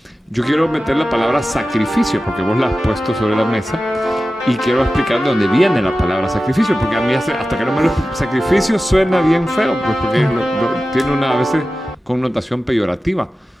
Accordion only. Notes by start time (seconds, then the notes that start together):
1.14 D4 G4 A#4
1.87 D4 G4 A#4
2.58 C4 F4 A4
3.31 C4 F4 A4
4.04 C4 F4 A4
4.77 C4 F4 A4
5.49 D4 F#4 A4
6.21 D4 F#4 A4
6.94 D4 G4 A#4
7.66 D4 G4 A#4
8.38 C4 F4 A4
9.11 C4 F4 G4
9.83 C4 F4 C5
10.56 C4 F4 C5
11.29 D4 F#4 A4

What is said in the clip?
Yo quiero meter la palabra sacrificio, porque vos la has puesto sobre la mesa. Y quiero explicar de dónde viene la palabra sacrificio, porque a mí hace- hasta que no me lo sacrificio suena bien feo, pues porque lo- lo- tiene una a veces connotación peyorativa.